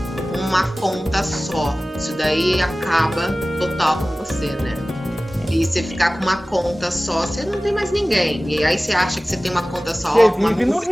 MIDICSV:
0, 0, Header, 1, 7, 480
1, 0, Start_track
1, 0, Tempo, 588235
1, 867, Time_signature, 4, 2, 24, 8
1, 8647, End_track
2, 0, Start_track
2, 0, Title_t, "Kalimba"
2, 0, Program_c, 0, 108
2, 150, Note_on_c, 0, 68, 89
2, 217, Note_off_c, 0, 68, 0
2, 629, Note_on_c, 0, 70, 80
2, 697, Note_off_c, 0, 70, 0
2, 868, Note_on_c, 0, 70, 102
2, 936, Note_off_c, 0, 70, 0
2, 1110, Note_on_c, 0, 73, 80
2, 1177, Note_off_c, 0, 73, 0
2, 1350, Note_on_c, 0, 75, 81
2, 1417, Note_off_c, 0, 75, 0
2, 1590, Note_on_c, 0, 73, 89
2, 1658, Note_off_c, 0, 73, 0
2, 1723, Note_on_c, 0, 70, 80
2, 1777, Note_off_c, 0, 70, 0
2, 1830, Note_on_c, 0, 68, 85
2, 1898, Note_off_c, 0, 68, 0
2, 2071, Note_on_c, 0, 68, 89
2, 2138, Note_off_c, 0, 68, 0
2, 2551, Note_on_c, 0, 70, 82
2, 2618, Note_off_c, 0, 70, 0
2, 2793, Note_on_c, 0, 70, 99
2, 2860, Note_off_c, 0, 70, 0
2, 3030, Note_on_c, 0, 73, 78
2, 3097, Note_off_c, 0, 73, 0
2, 3271, Note_on_c, 0, 75, 81
2, 3338, Note_off_c, 0, 75, 0
2, 3511, Note_on_c, 0, 73, 89
2, 3578, Note_off_c, 0, 73, 0
2, 3643, Note_on_c, 0, 70, 77
2, 3697, Note_off_c, 0, 70, 0
2, 3751, Note_on_c, 0, 72, 85
2, 3818, Note_off_c, 0, 72, 0
2, 3991, Note_on_c, 0, 72, 88
2, 4058, Note_off_c, 0, 72, 0
2, 4470, Note_on_c, 0, 73, 82
2, 4538, Note_off_c, 0, 73, 0
2, 8647, End_track
3, 0, Start_track
3, 0, Title_t, "Analog synth pad"
3, 0, Program_c, 1, 89
3, 4707, Note_on_c, 1, 61, 78
3, 4707, Note_on_c, 1, 66, 69
3, 4707, Note_on_c, 1, 75, 83
3, 5657, Note_off_c, 1, 66, 0
3, 5657, Note_off_c, 1, 75, 0
3, 5668, Note_on_c, 1, 77, 84
3, 5669, Note_on_c, 1, 68, 71
3, 6607, Note_off_c, 1, 61, 0
3, 6618, Note_off_c, 1, 68, 0
3, 6618, Note_off_c, 1, 77, 0
3, 6626, Note_on_c, 1, 66, 71
3, 6627, Note_on_c, 1, 61, 80
3, 6627, Note_on_c, 1, 75, 87
3, 7577, Note_off_c, 1, 61, 0
3, 7577, Note_off_c, 1, 66, 0
3, 7577, Note_off_c, 1, 75, 0
3, 7585, Note_on_c, 1, 48, 73
3, 7585, Note_on_c, 1, 70, 66
3, 7586, Note_on_c, 1, 73, 81
3, 8536, Note_off_c, 1, 48, 0
3, 8536, Note_off_c, 1, 70, 0
3, 8536, Note_off_c, 1, 73, 0
3, 8544, Note_on_c, 1, 66, 71
3, 8545, Note_on_c, 1, 61, 80
3, 8546, Note_on_c, 1, 75, 86
3, 8647, Note_off_c, 1, 61, 0
3, 8647, Note_off_c, 1, 66, 0
3, 8647, Note_off_c, 1, 75, 0
3, 8647, End_track
4, 0, Start_track
4, 0, Title_t, "Alto saxophone"
4, 0, Program_c, 2, 65
4, 0, Note_on_c, 2, 68, 114
4, 626, Note_off_c, 2, 68, 0
4, 1348, Note_on_c, 2, 63, 97
4, 1827, Note_on_c, 2, 65, 107
4, 1839, Note_off_c, 2, 63, 0
4, 2201, Note_on_c, 2, 68, 107
4, 2213, Note_off_c, 2, 65, 0
4, 2548, Note_on_c, 2, 70, 118
4, 2560, Note_off_c, 2, 68, 0
4, 3159, Note_off_c, 2, 70, 0
4, 3163, Note_on_c, 2, 66, 97
4, 3511, Note_on_c, 2, 63, 101
4, 3523, Note_off_c, 2, 66, 0
4, 3994, Note_on_c, 2, 61, 85
4, 4006, Note_off_c, 2, 63, 0
4, 4470, Note_off_c, 2, 61, 0
4, 8647, End_track
5, 0, Start_track
5, 0, Title_t, "Tine electric piano"
5, 0, Program_c, 3, 4
5, 0, Note_on_c, 3, 49, 93
5, 0, Note_on_c, 3, 53, 84
5, 0, Note_on_c, 3, 58, 84
5, 0, Note_on_c, 3, 60, 105
5, 128, Note_off_c, 3, 49, 0
5, 129, Note_off_c, 3, 53, 0
5, 130, Note_off_c, 3, 58, 0
5, 131, Note_off_c, 3, 60, 0
5, 142, Note_on_c, 3, 49, 79
5, 145, Note_on_c, 3, 53, 72
5, 146, Note_on_c, 3, 58, 73
5, 147, Note_on_c, 3, 60, 88
5, 297, Note_off_c, 3, 49, 0
5, 298, Note_off_c, 3, 53, 0
5, 299, Note_off_c, 3, 58, 0
5, 300, Note_off_c, 3, 60, 0
5, 863, Note_on_c, 3, 51, 100
5, 864, Note_on_c, 3, 54, 91
5, 866, Note_on_c, 3, 58, 88
5, 868, Note_on_c, 3, 61, 110
5, 1205, Note_off_c, 3, 51, 0
5, 1206, Note_off_c, 3, 54, 0
5, 1206, Note_off_c, 3, 58, 0
5, 1207, Note_off_c, 3, 61, 0
5, 1235, Note_on_c, 3, 51, 78
5, 1236, Note_on_c, 3, 54, 71
5, 1238, Note_on_c, 3, 58, 73
5, 1240, Note_on_c, 3, 61, 87
5, 1370, Note_off_c, 3, 51, 0
5, 1371, Note_off_c, 3, 54, 0
5, 1372, Note_off_c, 3, 58, 0
5, 1373, Note_off_c, 3, 61, 0
5, 1583, Note_on_c, 3, 51, 80
5, 1585, Note_on_c, 3, 54, 73
5, 1586, Note_on_c, 3, 58, 75
5, 1588, Note_on_c, 3, 61, 86
5, 1738, Note_off_c, 3, 51, 0
5, 1738, Note_off_c, 3, 54, 0
5, 1739, Note_off_c, 3, 58, 0
5, 1740, Note_off_c, 3, 61, 0
5, 1823, Note_on_c, 3, 49, 98
5, 1824, Note_on_c, 3, 53, 88
5, 1826, Note_on_c, 3, 56, 89
5, 1827, Note_on_c, 3, 61, 107
5, 2047, Note_off_c, 3, 49, 0
5, 2048, Note_off_c, 3, 53, 0
5, 2049, Note_off_c, 3, 56, 0
5, 2050, Note_off_c, 3, 61, 0
5, 2063, Note_on_c, 3, 49, 80
5, 2064, Note_on_c, 3, 53, 73
5, 2066, Note_on_c, 3, 56, 73
5, 2067, Note_on_c, 3, 61, 90
5, 2217, Note_off_c, 3, 49, 0
5, 2218, Note_off_c, 3, 53, 0
5, 2219, Note_off_c, 3, 56, 0
5, 2220, Note_off_c, 3, 61, 0
5, 2785, Note_on_c, 3, 51, 96
5, 2786, Note_on_c, 3, 54, 93
5, 2788, Note_on_c, 3, 58, 94
5, 2789, Note_on_c, 3, 61, 111
5, 3126, Note_off_c, 3, 51, 0
5, 3126, Note_off_c, 3, 54, 0
5, 3127, Note_off_c, 3, 58, 0
5, 3128, Note_off_c, 3, 61, 0
5, 3156, Note_on_c, 3, 51, 79
5, 3158, Note_on_c, 3, 54, 72
5, 3160, Note_on_c, 3, 58, 70
5, 3161, Note_on_c, 3, 61, 82
5, 3291, Note_off_c, 3, 51, 0
5, 3292, Note_off_c, 3, 54, 0
5, 3293, Note_off_c, 3, 58, 0
5, 3293, Note_off_c, 3, 61, 0
5, 3503, Note_on_c, 3, 51, 79
5, 3505, Note_on_c, 3, 54, 69
5, 3506, Note_on_c, 3, 58, 73
5, 3508, Note_on_c, 3, 61, 84
5, 3658, Note_off_c, 3, 51, 0
5, 3659, Note_off_c, 3, 54, 0
5, 3659, Note_off_c, 3, 58, 0
5, 3660, Note_off_c, 3, 61, 0
5, 3743, Note_on_c, 3, 49, 94
5, 3744, Note_on_c, 3, 53, 86
5, 3746, Note_on_c, 3, 58, 83
5, 3747, Note_on_c, 3, 60, 102
5, 3967, Note_off_c, 3, 49, 0
5, 3968, Note_off_c, 3, 53, 0
5, 3969, Note_off_c, 3, 58, 0
5, 3969, Note_off_c, 3, 60, 0
5, 3983, Note_on_c, 3, 49, 76
5, 3985, Note_on_c, 3, 53, 69
5, 3986, Note_on_c, 3, 58, 69
5, 3988, Note_on_c, 3, 60, 88
5, 4138, Note_off_c, 3, 49, 0
5, 4139, Note_off_c, 3, 53, 0
5, 4139, Note_off_c, 3, 58, 0
5, 4140, Note_off_c, 3, 60, 0
5, 4702, Note_on_c, 3, 51, 90
5, 4703, Note_on_c, 3, 54, 81
5, 4705, Note_on_c, 3, 58, 79
5, 4707, Note_on_c, 3, 61, 101
5, 5044, Note_off_c, 3, 51, 0
5, 5045, Note_off_c, 3, 54, 0
5, 5046, Note_off_c, 3, 58, 0
5, 5047, Note_off_c, 3, 61, 0
5, 5074, Note_on_c, 3, 51, 70
5, 5076, Note_on_c, 3, 54, 64
5, 5077, Note_on_c, 3, 58, 62
5, 5080, Note_on_c, 3, 61, 81
5, 5210, Note_off_c, 3, 51, 0
5, 5211, Note_off_c, 3, 54, 0
5, 5211, Note_off_c, 3, 58, 0
5, 5213, Note_off_c, 3, 61, 0
5, 5421, Note_on_c, 3, 51, 70
5, 5423, Note_on_c, 3, 54, 65
5, 5425, Note_on_c, 3, 58, 64
5, 5426, Note_on_c, 3, 61, 75
5, 5577, Note_off_c, 3, 51, 0
5, 5578, Note_off_c, 3, 54, 0
5, 5579, Note_off_c, 3, 58, 0
5, 5579, Note_off_c, 3, 61, 0
5, 5663, Note_on_c, 3, 49, 89
5, 5664, Note_on_c, 3, 53, 78
5, 5666, Note_on_c, 3, 56, 75
5, 5667, Note_on_c, 3, 61, 95
5, 5887, Note_off_c, 3, 49, 0
5, 5888, Note_off_c, 3, 53, 0
5, 5889, Note_off_c, 3, 56, 0
5, 5889, Note_off_c, 3, 61, 0
5, 5902, Note_on_c, 3, 49, 71
5, 5904, Note_on_c, 3, 53, 66
5, 5905, Note_on_c, 3, 56, 62
5, 5907, Note_on_c, 3, 61, 80
5, 6057, Note_off_c, 3, 49, 0
5, 6058, Note_off_c, 3, 53, 0
5, 6058, Note_off_c, 3, 56, 0
5, 6060, Note_off_c, 3, 61, 0
5, 6623, Note_on_c, 3, 51, 87
5, 6625, Note_on_c, 3, 54, 81
5, 6626, Note_on_c, 3, 58, 81
5, 6627, Note_on_c, 3, 61, 102
5, 6965, Note_off_c, 3, 51, 0
5, 6966, Note_off_c, 3, 54, 0
5, 6966, Note_off_c, 3, 58, 0
5, 6967, Note_off_c, 3, 61, 0
5, 6995, Note_on_c, 3, 51, 70
5, 6997, Note_on_c, 3, 54, 67
5, 6998, Note_on_c, 3, 58, 65
5, 7000, Note_on_c, 3, 61, 80
5, 7130, Note_off_c, 3, 51, 0
5, 7131, Note_off_c, 3, 54, 0
5, 7132, Note_off_c, 3, 58, 0
5, 7133, Note_off_c, 3, 61, 0
5, 7344, Note_on_c, 3, 51, 74
5, 7346, Note_on_c, 3, 54, 65
5, 7347, Note_on_c, 3, 58, 65
5, 7349, Note_on_c, 3, 61, 78
5, 7498, Note_off_c, 3, 51, 0
5, 7499, Note_off_c, 3, 54, 0
5, 7499, Note_off_c, 3, 58, 0
5, 7501, Note_off_c, 3, 61, 0
5, 7583, Note_on_c, 3, 49, 90
5, 7585, Note_on_c, 3, 53, 81
5, 7586, Note_on_c, 3, 58, 79
5, 7588, Note_on_c, 3, 60, 93
5, 7807, Note_off_c, 3, 49, 0
5, 7808, Note_off_c, 3, 53, 0
5, 7809, Note_off_c, 3, 58, 0
5, 7810, Note_off_c, 3, 60, 0
5, 7824, Note_on_c, 3, 49, 69
5, 7826, Note_on_c, 3, 53, 64
5, 7828, Note_on_c, 3, 58, 62
5, 7829, Note_on_c, 3, 60, 78
5, 7978, Note_off_c, 3, 49, 0
5, 7979, Note_off_c, 3, 53, 0
5, 7980, Note_off_c, 3, 58, 0
5, 7980, Note_off_c, 3, 60, 0
5, 8544, Note_on_c, 3, 51, 90
5, 8545, Note_on_c, 3, 54, 80
5, 8547, Note_on_c, 3, 58, 84
5, 8549, Note_on_c, 3, 61, 95
5, 8647, Note_off_c, 3, 51, 0
5, 8647, Note_off_c, 3, 54, 0
5, 8647, Note_off_c, 3, 58, 0
5, 8647, Note_off_c, 3, 61, 0
5, 8647, End_track
6, 0, Start_track
6, 0, Title_t, "Fretless electric bass"
6, 0, Program_c, 4, 35
6, 0, Note_on_c, 4, 34, 107
6, 204, Note_off_c, 4, 34, 0
6, 279, Note_on_c, 4, 36, 94
6, 471, Note_off_c, 4, 36, 0
6, 866, Note_on_c, 4, 39, 110
6, 1164, Note_off_c, 4, 39, 0
6, 1238, Note_on_c, 4, 34, 89
6, 1517, Note_off_c, 4, 34, 0
6, 1825, Note_on_c, 4, 37, 102
6, 2124, Note_off_c, 4, 37, 0
6, 2199, Note_on_c, 4, 39, 94
6, 2391, Note_off_c, 4, 39, 0
6, 2440, Note_on_c, 4, 37, 92
6, 2632, Note_off_c, 4, 37, 0
6, 2679, Note_on_c, 4, 37, 96
6, 2766, Note_off_c, 4, 37, 0
6, 2787, Note_on_c, 4, 39, 114
6, 3085, Note_off_c, 4, 39, 0
6, 3507, Note_on_c, 4, 37, 86
6, 3699, Note_off_c, 4, 37, 0
6, 3746, Note_on_c, 4, 34, 95
6, 3852, Note_off_c, 4, 34, 0
6, 3880, Note_on_c, 4, 36, 88
6, 3966, Note_off_c, 4, 36, 0
6, 4119, Note_on_c, 4, 34, 94
6, 4206, Note_off_c, 4, 34, 0
6, 4359, Note_on_c, 4, 32, 86
6, 4445, Note_off_c, 4, 32, 0
6, 4467, Note_on_c, 4, 37, 97
6, 4573, Note_off_c, 4, 37, 0
6, 4707, Note_on_c, 4, 39, 73
6, 5634, Note_off_c, 4, 39, 0
6, 5666, Note_on_c, 4, 37, 76
6, 6594, Note_off_c, 4, 37, 0
6, 6626, Note_on_c, 4, 39, 76
6, 7553, Note_off_c, 4, 39, 0
6, 7585, Note_on_c, 4, 34, 82
6, 8513, Note_off_c, 4, 34, 0
6, 8545, Note_on_c, 4, 39, 78
6, 8647, Note_off_c, 4, 39, 0
6, 8647, End_track
7, 0, Start_track
7, 0, Title_t, "Drums"
7, 39, Note_on_c, 9, 82, 62
7, 120, Note_off_c, 9, 82, 0
7, 144, Note_on_c, 9, 37, 97
7, 147, Note_on_c, 9, 82, 51
7, 151, Note_on_c, 9, 61, 80
7, 151, Note_on_c, 9, 64, 81
7, 226, Note_off_c, 9, 37, 0
7, 228, Note_off_c, 9, 82, 0
7, 233, Note_off_c, 9, 61, 0
7, 233, Note_off_c, 9, 64, 0
7, 279, Note_on_c, 9, 82, 50
7, 280, Note_on_c, 9, 37, 93
7, 361, Note_off_c, 9, 82, 0
7, 362, Note_off_c, 9, 37, 0
7, 383, Note_on_c, 9, 82, 76
7, 386, Note_on_c, 9, 60, 79
7, 465, Note_off_c, 9, 82, 0
7, 468, Note_off_c, 9, 60, 0
7, 514, Note_on_c, 9, 82, 57
7, 515, Note_on_c, 9, 45, 101
7, 596, Note_off_c, 9, 45, 0
7, 596, Note_off_c, 9, 82, 0
7, 626, Note_on_c, 9, 46, 75
7, 626, Note_on_c, 9, 82, 54
7, 629, Note_on_c, 9, 60, 51
7, 707, Note_off_c, 9, 46, 0
7, 707, Note_off_c, 9, 82, 0
7, 711, Note_off_c, 9, 60, 0
7, 751, Note_on_c, 9, 82, 52
7, 758, Note_on_c, 9, 61, 81
7, 832, Note_off_c, 9, 82, 0
7, 840, Note_off_c, 9, 61, 0
7, 862, Note_on_c, 9, 64, 70
7, 865, Note_on_c, 9, 82, 74
7, 866, Note_on_c, 9, 36, 122
7, 944, Note_off_c, 9, 64, 0
7, 947, Note_off_c, 9, 36, 0
7, 947, Note_off_c, 9, 82, 0
7, 993, Note_on_c, 9, 82, 44
7, 1075, Note_off_c, 9, 82, 0
7, 1234, Note_on_c, 9, 82, 54
7, 1238, Note_on_c, 9, 37, 120
7, 1242, Note_on_c, 9, 60, 50
7, 1316, Note_off_c, 9, 82, 0
7, 1320, Note_off_c, 9, 37, 0
7, 1324, Note_off_c, 9, 60, 0
7, 1344, Note_on_c, 9, 82, 74
7, 1347, Note_on_c, 9, 36, 98
7, 1351, Note_on_c, 9, 60, 85
7, 1425, Note_off_c, 9, 82, 0
7, 1429, Note_off_c, 9, 36, 0
7, 1433, Note_off_c, 9, 60, 0
7, 1478, Note_on_c, 9, 82, 53
7, 1560, Note_off_c, 9, 82, 0
7, 1581, Note_on_c, 9, 82, 44
7, 1663, Note_off_c, 9, 82, 0
7, 1723, Note_on_c, 9, 82, 54
7, 1805, Note_off_c, 9, 82, 0
7, 1827, Note_on_c, 9, 64, 87
7, 1828, Note_on_c, 9, 82, 73
7, 1909, Note_off_c, 9, 64, 0
7, 1910, Note_off_c, 9, 82, 0
7, 1959, Note_on_c, 9, 82, 67
7, 2041, Note_off_c, 9, 82, 0
7, 2066, Note_on_c, 9, 36, 92
7, 2066, Note_on_c, 9, 37, 92
7, 2068, Note_on_c, 9, 82, 52
7, 2072, Note_on_c, 9, 61, 79
7, 2072, Note_on_c, 9, 64, 82
7, 2148, Note_off_c, 9, 36, 0
7, 2148, Note_off_c, 9, 37, 0
7, 2150, Note_off_c, 9, 82, 0
7, 2154, Note_off_c, 9, 61, 0
7, 2154, Note_off_c, 9, 64, 0
7, 2201, Note_on_c, 9, 82, 50
7, 2283, Note_off_c, 9, 82, 0
7, 2305, Note_on_c, 9, 82, 75
7, 2306, Note_on_c, 9, 37, 97
7, 2307, Note_on_c, 9, 60, 84
7, 2386, Note_off_c, 9, 82, 0
7, 2388, Note_off_c, 9, 37, 0
7, 2389, Note_off_c, 9, 60, 0
7, 2436, Note_on_c, 9, 45, 101
7, 2436, Note_on_c, 9, 82, 57
7, 2517, Note_off_c, 9, 82, 0
7, 2518, Note_off_c, 9, 45, 0
7, 2547, Note_on_c, 9, 37, 86
7, 2548, Note_on_c, 9, 46, 77
7, 2548, Note_on_c, 9, 82, 54
7, 2550, Note_on_c, 9, 60, 52
7, 2629, Note_off_c, 9, 37, 0
7, 2630, Note_off_c, 9, 46, 0
7, 2630, Note_off_c, 9, 82, 0
7, 2631, Note_off_c, 9, 60, 0
7, 2673, Note_on_c, 9, 82, 54
7, 2681, Note_on_c, 9, 61, 79
7, 2755, Note_off_c, 9, 82, 0
7, 2762, Note_off_c, 9, 61, 0
7, 2783, Note_on_c, 9, 64, 68
7, 2788, Note_on_c, 9, 82, 73
7, 2864, Note_off_c, 9, 64, 0
7, 2869, Note_off_c, 9, 82, 0
7, 2914, Note_on_c, 9, 82, 43
7, 2996, Note_off_c, 9, 82, 0
7, 3025, Note_on_c, 9, 82, 52
7, 3106, Note_off_c, 9, 82, 0
7, 3156, Note_on_c, 9, 82, 56
7, 3160, Note_on_c, 9, 37, 123
7, 3163, Note_on_c, 9, 60, 49
7, 3238, Note_off_c, 9, 82, 0
7, 3242, Note_off_c, 9, 37, 0
7, 3245, Note_off_c, 9, 60, 0
7, 3264, Note_on_c, 9, 82, 72
7, 3268, Note_on_c, 9, 36, 101
7, 3272, Note_on_c, 9, 60, 83
7, 3346, Note_off_c, 9, 82, 0
7, 3350, Note_off_c, 9, 36, 0
7, 3353, Note_off_c, 9, 60, 0
7, 3398, Note_on_c, 9, 82, 52
7, 3480, Note_off_c, 9, 82, 0
7, 3501, Note_on_c, 9, 46, 64
7, 3501, Note_on_c, 9, 82, 48
7, 3507, Note_on_c, 9, 36, 90
7, 3508, Note_on_c, 9, 37, 91
7, 3583, Note_off_c, 9, 46, 0
7, 3583, Note_off_c, 9, 82, 0
7, 3589, Note_off_c, 9, 36, 0
7, 3590, Note_off_c, 9, 37, 0
7, 3643, Note_on_c, 9, 82, 50
7, 3725, Note_off_c, 9, 82, 0
7, 3746, Note_on_c, 9, 36, 98
7, 3747, Note_on_c, 9, 48, 60
7, 3747, Note_on_c, 9, 64, 89
7, 3749, Note_on_c, 9, 82, 76
7, 3828, Note_off_c, 9, 36, 0
7, 3829, Note_off_c, 9, 48, 0
7, 3829, Note_off_c, 9, 64, 0
7, 3830, Note_off_c, 9, 82, 0
7, 3880, Note_on_c, 9, 82, 66
7, 3961, Note_off_c, 9, 82, 0
7, 3987, Note_on_c, 9, 47, 73
7, 3988, Note_on_c, 9, 82, 53
7, 3991, Note_on_c, 9, 61, 80
7, 3991, Note_on_c, 9, 64, 76
7, 4068, Note_off_c, 9, 47, 0
7, 4070, Note_off_c, 9, 82, 0
7, 4073, Note_off_c, 9, 61, 0
7, 4073, Note_off_c, 9, 64, 0
7, 4121, Note_on_c, 9, 82, 51
7, 4203, Note_off_c, 9, 82, 0
7, 4224, Note_on_c, 9, 82, 75
7, 4226, Note_on_c, 9, 45, 92
7, 4227, Note_on_c, 9, 60, 81
7, 4306, Note_off_c, 9, 82, 0
7, 4308, Note_off_c, 9, 45, 0
7, 4309, Note_off_c, 9, 60, 0
7, 4355, Note_on_c, 9, 82, 55
7, 4358, Note_on_c, 9, 45, 80
7, 4437, Note_off_c, 9, 82, 0
7, 4439, Note_off_c, 9, 45, 0
7, 4466, Note_on_c, 9, 43, 106
7, 4466, Note_on_c, 9, 46, 78
7, 4471, Note_on_c, 9, 60, 52
7, 4548, Note_off_c, 9, 43, 0
7, 4548, Note_off_c, 9, 46, 0
7, 4552, Note_off_c, 9, 60, 0
7, 4592, Note_on_c, 9, 82, 53
7, 4598, Note_on_c, 9, 43, 96
7, 4600, Note_on_c, 9, 61, 78
7, 4673, Note_off_c, 9, 82, 0
7, 4680, Note_off_c, 9, 43, 0
7, 4681, Note_off_c, 9, 61, 0
7, 5078, Note_on_c, 9, 37, 107
7, 5160, Note_off_c, 9, 37, 0
7, 5905, Note_on_c, 9, 37, 85
7, 5987, Note_off_c, 9, 37, 0
7, 6146, Note_on_c, 9, 37, 95
7, 6228, Note_off_c, 9, 37, 0
7, 6386, Note_on_c, 9, 37, 78
7, 6468, Note_off_c, 9, 37, 0
7, 6626, Note_on_c, 9, 82, 64
7, 6708, Note_off_c, 9, 82, 0
7, 6753, Note_on_c, 9, 82, 40
7, 6835, Note_off_c, 9, 82, 0
7, 6994, Note_on_c, 9, 82, 48
7, 6998, Note_on_c, 9, 37, 113
7, 7076, Note_off_c, 9, 82, 0
7, 7080, Note_off_c, 9, 37, 0
7, 7103, Note_on_c, 9, 82, 67
7, 7185, Note_off_c, 9, 82, 0
7, 7238, Note_on_c, 9, 82, 49
7, 7319, Note_off_c, 9, 82, 0
7, 7341, Note_on_c, 9, 82, 41
7, 7348, Note_on_c, 9, 37, 83
7, 7423, Note_off_c, 9, 82, 0
7, 7430, Note_off_c, 9, 37, 0
7, 7482, Note_on_c, 9, 82, 45
7, 7564, Note_off_c, 9, 82, 0
7, 7588, Note_on_c, 9, 82, 70
7, 7669, Note_off_c, 9, 82, 0
7, 7719, Note_on_c, 9, 82, 59
7, 7800, Note_off_c, 9, 82, 0
7, 7825, Note_on_c, 9, 37, 85
7, 7827, Note_on_c, 9, 82, 48
7, 7906, Note_off_c, 9, 37, 0
7, 7909, Note_off_c, 9, 82, 0
7, 7960, Note_on_c, 9, 82, 45
7, 7961, Note_on_c, 9, 37, 85
7, 8041, Note_off_c, 9, 82, 0
7, 8042, Note_off_c, 9, 37, 0
7, 8064, Note_on_c, 9, 82, 71
7, 8145, Note_off_c, 9, 82, 0
7, 8195, Note_on_c, 9, 82, 50
7, 8276, Note_off_c, 9, 82, 0
7, 8305, Note_on_c, 9, 82, 48
7, 8387, Note_off_c, 9, 82, 0
7, 8430, Note_on_c, 9, 82, 49
7, 8512, Note_off_c, 9, 82, 0
7, 8545, Note_on_c, 9, 82, 67
7, 8627, Note_off_c, 9, 82, 0
7, 8647, End_track
0, 0, End_of_file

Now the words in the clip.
uma conta só. Isso daí acaba total com você, né? E você ficar com uma conta só, você não tem mais ninguém. E aí você acha que você tem uma conta só, Você uma vive no risco,